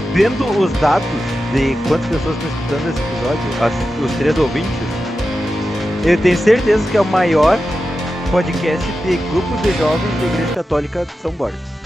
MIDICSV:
0, 0, Header, 1, 8, 480
1, 0, Start_track
1, 0, Tempo, 555556
1, 648, Time_signature, 4, 2, 24, 8
1, 9111, End_track
2, 0, Start_track
2, 0, Title_t, "Ambient pad"
2, 0, Program_c, 0, 92
2, 8346, Note_on_c, 0, 70, 76
2, 8347, Note_on_c, 0, 77, 72
2, 8348, Note_on_c, 0, 72, 69
2, 8352, Note_on_c, 0, 84, 85
2, 9111, Note_off_c, 0, 70, 0
2, 9111, Note_off_c, 0, 72, 0
2, 9111, Note_off_c, 0, 77, 0
2, 9111, Note_off_c, 0, 84, 0
2, 9111, End_track
3, 0, Start_track
3, 0, Title_t, "Clean electric guitar"
3, 0, Program_c, 1, 27
3, 0, Note_on_c, 1, 70, 75
3, 399, Note_off_c, 1, 70, 0
3, 409, Note_on_c, 1, 70, 73
3, 639, Note_off_c, 1, 70, 0
3, 642, Note_on_c, 1, 72, 85
3, 887, Note_off_c, 1, 72, 0
3, 890, Note_on_c, 1, 70, 77
3, 1130, Note_off_c, 1, 70, 0
3, 1134, Note_on_c, 1, 72, 70
3, 1365, Note_off_c, 1, 72, 0
3, 1369, Note_on_c, 1, 70, 72
3, 1603, Note_off_c, 1, 70, 0
3, 1606, Note_on_c, 1, 72, 82
3, 1843, Note_off_c, 1, 72, 0
3, 1846, Note_on_c, 1, 70, 69
3, 2316, Note_off_c, 1, 70, 0
3, 2327, Note_on_c, 1, 70, 74
3, 2563, Note_off_c, 1, 70, 0
3, 2566, Note_on_c, 1, 72, 87
3, 2801, Note_off_c, 1, 72, 0
3, 2804, Note_on_c, 1, 70, 78
3, 3032, Note_off_c, 1, 70, 0
3, 3035, Note_on_c, 1, 72, 78
3, 3280, Note_off_c, 1, 72, 0
3, 3284, Note_on_c, 1, 70, 74
3, 3520, Note_off_c, 1, 70, 0
3, 3524, Note_on_c, 1, 72, 84
3, 3763, Note_off_c, 1, 72, 0
3, 3767, Note_on_c, 1, 70, 74
3, 4244, Note_off_c, 1, 70, 0
3, 4255, Note_on_c, 1, 70, 77
3, 4476, Note_off_c, 1, 70, 0
3, 4480, Note_on_c, 1, 72, 87
3, 4722, Note_off_c, 1, 72, 0
3, 4726, Note_on_c, 1, 70, 77
3, 4957, Note_off_c, 1, 70, 0
3, 4960, Note_on_c, 1, 72, 75
3, 5206, Note_off_c, 1, 72, 0
3, 5209, Note_on_c, 1, 70, 74
3, 5450, Note_off_c, 1, 70, 0
3, 5453, Note_on_c, 1, 72, 84
3, 5693, Note_off_c, 1, 72, 0
3, 5697, Note_on_c, 1, 70, 77
3, 6172, Note_off_c, 1, 70, 0
3, 6183, Note_on_c, 1, 70, 69
3, 6409, Note_off_c, 1, 70, 0
3, 6412, Note_on_c, 1, 72, 89
3, 6653, Note_off_c, 1, 72, 0
3, 6666, Note_on_c, 1, 70, 77
3, 6900, Note_off_c, 1, 70, 0
3, 6904, Note_on_c, 1, 72, 78
3, 7139, Note_off_c, 1, 72, 0
3, 7145, Note_on_c, 1, 70, 72
3, 7379, Note_off_c, 1, 70, 0
3, 7382, Note_on_c, 1, 72, 79
3, 7618, Note_off_c, 1, 72, 0
3, 7626, Note_on_c, 1, 69, 79
3, 8091, Note_off_c, 1, 69, 0
3, 8101, Note_on_c, 1, 69, 76
3, 8337, Note_off_c, 1, 69, 0
3, 8345, Note_on_c, 1, 72, 90
3, 8573, Note_off_c, 1, 72, 0
3, 8576, Note_on_c, 1, 70, 82
3, 8809, Note_off_c, 1, 70, 0
3, 8812, Note_on_c, 1, 72, 83
3, 9051, Note_off_c, 1, 72, 0
3, 9055, Note_on_c, 1, 70, 79
3, 9111, Note_off_c, 1, 70, 0
3, 9111, End_track
4, 0, Start_track
4, 0, Title_t, "Overdriven electric guitar"
4, 0, Program_c, 2, 29
4, 0, Note_on_c, 2, 56, 65
4, 0, Note_on_c, 2, 60, 73
4, 0, Note_on_c, 2, 63, 71
4, 0, Note_on_c, 2, 68, 83
4, 0, Note_on_c, 2, 72, 90
4, 145, Note_off_c, 2, 56, 0
4, 151, Note_off_c, 2, 63, 0
4, 152, Note_off_c, 2, 68, 0
4, 155, Note_on_c, 2, 56, 74
4, 160, Note_off_c, 2, 60, 0
4, 162, Note_on_c, 2, 63, 84
4, 163, Note_on_c, 2, 60, 78
4, 170, Note_off_c, 2, 72, 0
4, 172, Note_on_c, 2, 68, 82
4, 173, Note_on_c, 2, 72, 78
4, 627, Note_off_c, 2, 56, 0
4, 628, Note_off_c, 2, 60, 0
4, 630, Note_off_c, 2, 63, 0
4, 632, Note_on_c, 2, 58, 79
4, 636, Note_off_c, 2, 68, 0
4, 636, Note_on_c, 2, 65, 80
4, 640, Note_on_c, 2, 70, 89
4, 650, Note_off_c, 2, 72, 0
4, 653, Note_on_c, 2, 72, 86
4, 1826, Note_off_c, 2, 58, 0
4, 1828, Note_off_c, 2, 65, 0
4, 1830, Note_off_c, 2, 70, 0
4, 1845, Note_off_c, 2, 72, 0
4, 1848, Note_on_c, 2, 72, 83
4, 1854, Note_on_c, 2, 70, 70
4, 1858, Note_on_c, 2, 65, 72
4, 1870, Note_on_c, 2, 58, 61
4, 2077, Note_off_c, 2, 58, 0
4, 2077, Note_off_c, 2, 70, 0
4, 2079, Note_off_c, 2, 65, 0
4, 2087, Note_on_c, 2, 58, 78
4, 2097, Note_on_c, 2, 65, 75
4, 2100, Note_on_c, 2, 70, 78
4, 2103, Note_off_c, 2, 72, 0
4, 2107, Note_on_c, 2, 72, 80
4, 2550, Note_off_c, 2, 58, 0
4, 2557, Note_off_c, 2, 65, 0
4, 2560, Note_off_c, 2, 70, 0
4, 2560, Note_on_c, 2, 58, 76
4, 2567, Note_on_c, 2, 65, 92
4, 2570, Note_off_c, 2, 72, 0
4, 2573, Note_on_c, 2, 70, 88
4, 2573, Note_on_c, 2, 72, 85
4, 3752, Note_off_c, 2, 58, 0
4, 3755, Note_off_c, 2, 65, 0
4, 3758, Note_off_c, 2, 70, 0
4, 3759, Note_off_c, 2, 72, 0
4, 3763, Note_on_c, 2, 72, 82
4, 3771, Note_on_c, 2, 70, 81
4, 3775, Note_on_c, 2, 65, 67
4, 3784, Note_on_c, 2, 58, 68
4, 3993, Note_off_c, 2, 58, 0
4, 3997, Note_off_c, 2, 70, 0
4, 3999, Note_off_c, 2, 65, 0
4, 4004, Note_on_c, 2, 58, 79
4, 4007, Note_on_c, 2, 65, 82
4, 4010, Note_on_c, 2, 70, 83
4, 4013, Note_off_c, 2, 72, 0
4, 4017, Note_on_c, 2, 72, 82
4, 4473, Note_off_c, 2, 58, 0
4, 4475, Note_off_c, 2, 65, 0
4, 4476, Note_off_c, 2, 70, 0
4, 4491, Note_on_c, 2, 56, 85
4, 4494, Note_on_c, 2, 60, 84
4, 4501, Note_on_c, 2, 63, 87
4, 4506, Note_on_c, 2, 68, 86
4, 4508, Note_off_c, 2, 72, 0
4, 4511, Note_on_c, 2, 72, 94
4, 5678, Note_off_c, 2, 56, 0
4, 5683, Note_off_c, 2, 63, 0
4, 5686, Note_off_c, 2, 68, 0
4, 5693, Note_off_c, 2, 72, 0
4, 5697, Note_on_c, 2, 72, 82
4, 5704, Note_on_c, 2, 68, 79
4, 5706, Note_on_c, 2, 63, 74
4, 5710, Note_off_c, 2, 60, 0
4, 5713, Note_on_c, 2, 60, 67
4, 5716, Note_on_c, 2, 56, 68
4, 5924, Note_off_c, 2, 68, 0
4, 5925, Note_off_c, 2, 63, 0
4, 5930, Note_off_c, 2, 56, 0
4, 5940, Note_off_c, 2, 60, 0
4, 5943, Note_on_c, 2, 60, 79
4, 5946, Note_on_c, 2, 56, 81
4, 5949, Note_on_c, 2, 63, 86
4, 5957, Note_off_c, 2, 72, 0
4, 5958, Note_on_c, 2, 68, 79
4, 5961, Note_on_c, 2, 72, 84
4, 6406, Note_off_c, 2, 56, 0
4, 6407, Note_off_c, 2, 63, 0
4, 6412, Note_off_c, 2, 68, 0
4, 6435, Note_on_c, 2, 53, 75
4, 6440, Note_off_c, 2, 60, 0
4, 6442, Note_off_c, 2, 72, 0
4, 6443, Note_on_c, 2, 60, 75
4, 6443, Note_on_c, 2, 69, 91
4, 6445, Note_on_c, 2, 65, 86
4, 6446, Note_on_c, 2, 72, 95
4, 7601, Note_off_c, 2, 72, 0
4, 7609, Note_off_c, 2, 69, 0
4, 7610, Note_off_c, 2, 53, 0
4, 7612, Note_off_c, 2, 65, 0
4, 7612, Note_on_c, 2, 72, 88
4, 7614, Note_off_c, 2, 60, 0
4, 7619, Note_on_c, 2, 69, 76
4, 7622, Note_on_c, 2, 65, 79
4, 7628, Note_on_c, 2, 53, 68
4, 7628, Note_on_c, 2, 60, 70
4, 7838, Note_off_c, 2, 72, 0
4, 7842, Note_off_c, 2, 69, 0
4, 7843, Note_off_c, 2, 65, 0
4, 7846, Note_off_c, 2, 53, 0
4, 7846, Note_off_c, 2, 60, 0
4, 7862, Note_on_c, 2, 53, 73
4, 7863, Note_on_c, 2, 60, 78
4, 7865, Note_on_c, 2, 65, 72
4, 7873, Note_on_c, 2, 69, 76
4, 7876, Note_on_c, 2, 72, 86
4, 8323, Note_off_c, 2, 53, 0
4, 8323, Note_off_c, 2, 60, 0
4, 8324, Note_off_c, 2, 65, 0
4, 8327, Note_on_c, 2, 58, 95
4, 8328, Note_off_c, 2, 69, 0
4, 8329, Note_off_c, 2, 72, 0
4, 8336, Note_on_c, 2, 60, 96
4, 8339, Note_on_c, 2, 65, 86
4, 8348, Note_on_c, 2, 70, 102
4, 9111, Note_off_c, 2, 58, 0
4, 9111, Note_off_c, 2, 60, 0
4, 9111, Note_off_c, 2, 65, 0
4, 9111, Note_off_c, 2, 70, 0
4, 9111, End_track
5, 0, Start_track
5, 0, Title_t, "Overdriven electric guitar"
5, 0, Program_c, 3, 29
5, 0, Note_on_c, 3, 44, 84
5, 0, Note_on_c, 3, 51, 81
5, 0, Note_on_c, 3, 56, 87
5, 0, Note_on_c, 3, 60, 94
5, 0, Note_on_c, 3, 63, 91
5, 0, Note_on_c, 3, 68, 92
5, 624, Note_off_c, 3, 44, 0
5, 628, Note_off_c, 3, 56, 0
5, 629, Note_off_c, 3, 51, 0
5, 635, Note_off_c, 3, 68, 0
5, 636, Note_off_c, 3, 63, 0
5, 649, Note_off_c, 3, 60, 0
5, 653, Note_on_c, 3, 60, 82
5, 2562, Note_off_c, 3, 60, 0
5, 2565, Note_on_c, 3, 60, 98
5, 4486, Note_on_c, 3, 44, 88
5, 4493, Note_on_c, 3, 51, 86
5, 4498, Note_off_c, 3, 60, 0
5, 6397, Note_off_c, 3, 44, 0
5, 6400, Note_off_c, 3, 51, 0
5, 8349, Note_on_c, 3, 72, 102
5, 9111, Note_off_c, 3, 72, 0
5, 9111, End_track
6, 0, Start_track
6, 0, Title_t, "Overdriven electric guitar"
6, 0, Program_c, 4, 29
6, 8326, Note_on_c, 4, 46, 84
6, 8341, Note_on_c, 4, 53, 98
6, 8352, Note_on_c, 4, 58, 103
6, 9043, Note_off_c, 4, 58, 0
6, 9047, Note_on_c, 4, 58, 85
6, 9054, Note_off_c, 4, 53, 0
6, 9058, Note_on_c, 4, 53, 77
6, 9071, Note_off_c, 4, 46, 0
6, 9074, Note_on_c, 4, 46, 70
6, 9111, Note_off_c, 4, 46, 0
6, 9111, Note_off_c, 4, 53, 0
6, 9111, Note_off_c, 4, 58, 0
6, 9111, End_track
7, 0, Start_track
7, 0, Title_t, "Fingered electric bass"
7, 0, Program_c, 5, 33
7, 0, Note_on_c, 5, 32, 80
7, 486, Note_off_c, 5, 32, 0
7, 642, Note_on_c, 5, 34, 85
7, 1383, Note_off_c, 5, 34, 0
7, 1602, Note_on_c, 5, 34, 89
7, 1789, Note_off_c, 5, 34, 0
7, 1840, Note_on_c, 5, 34, 79
7, 2398, Note_off_c, 5, 34, 0
7, 2561, Note_on_c, 5, 34, 86
7, 3304, Note_off_c, 5, 34, 0
7, 3515, Note_on_c, 5, 34, 88
7, 3706, Note_off_c, 5, 34, 0
7, 3768, Note_on_c, 5, 34, 81
7, 4324, Note_off_c, 5, 34, 0
7, 4485, Note_on_c, 5, 32, 83
7, 5228, Note_off_c, 5, 32, 0
7, 5437, Note_on_c, 5, 32, 92
7, 5628, Note_off_c, 5, 32, 0
7, 5695, Note_on_c, 5, 32, 80
7, 6249, Note_off_c, 5, 32, 0
7, 6418, Note_on_c, 5, 29, 87
7, 7155, Note_off_c, 5, 29, 0
7, 7371, Note_on_c, 5, 29, 91
7, 7557, Note_off_c, 5, 29, 0
7, 7611, Note_on_c, 5, 29, 77
7, 8165, Note_off_c, 5, 29, 0
7, 8329, Note_on_c, 5, 34, 105
7, 8515, Note_off_c, 5, 34, 0
7, 8584, Note_on_c, 5, 34, 109
7, 9111, Note_off_c, 5, 34, 0
7, 9111, End_track
8, 0, Start_track
8, 0, Title_t, "Drums"
8, 176, Note_on_c, 9, 51, 78
8, 262, Note_off_c, 9, 51, 0
8, 410, Note_on_c, 9, 51, 58
8, 496, Note_off_c, 9, 51, 0
8, 642, Note_on_c, 9, 51, 81
8, 647, Note_on_c, 9, 36, 103
8, 729, Note_off_c, 9, 51, 0
8, 733, Note_off_c, 9, 36, 0
8, 884, Note_on_c, 9, 51, 64
8, 971, Note_off_c, 9, 51, 0
8, 1013, Note_on_c, 9, 38, 30
8, 1100, Note_off_c, 9, 38, 0
8, 1112, Note_on_c, 9, 51, 76
8, 1198, Note_off_c, 9, 51, 0
8, 1354, Note_on_c, 9, 51, 57
8, 1360, Note_on_c, 9, 36, 82
8, 1440, Note_off_c, 9, 51, 0
8, 1446, Note_off_c, 9, 36, 0
8, 1593, Note_on_c, 9, 51, 78
8, 1603, Note_on_c, 9, 38, 102
8, 1679, Note_off_c, 9, 51, 0
8, 1689, Note_off_c, 9, 38, 0
8, 1834, Note_on_c, 9, 51, 58
8, 1841, Note_on_c, 9, 36, 83
8, 1921, Note_off_c, 9, 51, 0
8, 1927, Note_off_c, 9, 36, 0
8, 2077, Note_on_c, 9, 51, 85
8, 2164, Note_off_c, 9, 51, 0
8, 2322, Note_on_c, 9, 51, 64
8, 2408, Note_off_c, 9, 51, 0
8, 2560, Note_on_c, 9, 51, 95
8, 2562, Note_on_c, 9, 36, 110
8, 2646, Note_off_c, 9, 51, 0
8, 2648, Note_off_c, 9, 36, 0
8, 2804, Note_on_c, 9, 51, 68
8, 2890, Note_off_c, 9, 51, 0
8, 2929, Note_on_c, 9, 38, 30
8, 3015, Note_off_c, 9, 38, 0
8, 3039, Note_on_c, 9, 51, 82
8, 3125, Note_off_c, 9, 51, 0
8, 3286, Note_on_c, 9, 36, 78
8, 3289, Note_on_c, 9, 51, 63
8, 3373, Note_off_c, 9, 36, 0
8, 3376, Note_off_c, 9, 51, 0
8, 3527, Note_on_c, 9, 51, 80
8, 3538, Note_on_c, 9, 38, 97
8, 3614, Note_off_c, 9, 51, 0
8, 3624, Note_off_c, 9, 38, 0
8, 3765, Note_on_c, 9, 51, 64
8, 3767, Note_on_c, 9, 36, 80
8, 3851, Note_off_c, 9, 51, 0
8, 3853, Note_off_c, 9, 36, 0
8, 4006, Note_on_c, 9, 51, 80
8, 4092, Note_off_c, 9, 51, 0
8, 4240, Note_on_c, 9, 51, 63
8, 4326, Note_off_c, 9, 51, 0
8, 4479, Note_on_c, 9, 51, 87
8, 4487, Note_on_c, 9, 36, 114
8, 4565, Note_off_c, 9, 51, 0
8, 4574, Note_off_c, 9, 36, 0
8, 4726, Note_on_c, 9, 51, 61
8, 4813, Note_off_c, 9, 51, 0
8, 4965, Note_on_c, 9, 51, 77
8, 5051, Note_off_c, 9, 51, 0
8, 5212, Note_on_c, 9, 51, 58
8, 5214, Note_on_c, 9, 36, 80
8, 5298, Note_off_c, 9, 51, 0
8, 5300, Note_off_c, 9, 36, 0
8, 5451, Note_on_c, 9, 51, 77
8, 5461, Note_on_c, 9, 38, 99
8, 5537, Note_off_c, 9, 51, 0
8, 5548, Note_off_c, 9, 38, 0
8, 5693, Note_on_c, 9, 51, 60
8, 5696, Note_on_c, 9, 36, 77
8, 5779, Note_off_c, 9, 51, 0
8, 5783, Note_off_c, 9, 36, 0
8, 5934, Note_on_c, 9, 51, 81
8, 6020, Note_off_c, 9, 51, 0
8, 6189, Note_on_c, 9, 51, 61
8, 6275, Note_off_c, 9, 51, 0
8, 6420, Note_on_c, 9, 36, 104
8, 6426, Note_on_c, 9, 51, 90
8, 6507, Note_off_c, 9, 36, 0
8, 6512, Note_off_c, 9, 51, 0
8, 6663, Note_on_c, 9, 51, 72
8, 6750, Note_off_c, 9, 51, 0
8, 6901, Note_on_c, 9, 51, 89
8, 6987, Note_off_c, 9, 51, 0
8, 7138, Note_on_c, 9, 36, 80
8, 7146, Note_on_c, 9, 51, 61
8, 7224, Note_off_c, 9, 36, 0
8, 7233, Note_off_c, 9, 51, 0
8, 7371, Note_on_c, 9, 51, 85
8, 7381, Note_on_c, 9, 38, 94
8, 7457, Note_off_c, 9, 51, 0
8, 7468, Note_off_c, 9, 38, 0
8, 7606, Note_on_c, 9, 51, 65
8, 7612, Note_on_c, 9, 36, 82
8, 7692, Note_off_c, 9, 51, 0
8, 7698, Note_off_c, 9, 36, 0
8, 7860, Note_on_c, 9, 38, 54
8, 7947, Note_off_c, 9, 38, 0
8, 8086, Note_on_c, 9, 45, 79
8, 8172, Note_off_c, 9, 45, 0
8, 8209, Note_on_c, 9, 43, 72
8, 8295, Note_off_c, 9, 43, 0
8, 8326, Note_on_c, 9, 49, 119
8, 8331, Note_on_c, 9, 36, 109
8, 8412, Note_off_c, 9, 49, 0
8, 8417, Note_off_c, 9, 36, 0
8, 8563, Note_on_c, 9, 54, 78
8, 8649, Note_off_c, 9, 54, 0
8, 8804, Note_on_c, 9, 54, 92
8, 8810, Note_on_c, 9, 46, 52
8, 8891, Note_off_c, 9, 54, 0
8, 8896, Note_off_c, 9, 46, 0
8, 9053, Note_on_c, 9, 54, 68
8, 9111, Note_off_c, 9, 54, 0
8, 9111, End_track
0, 0, End_of_file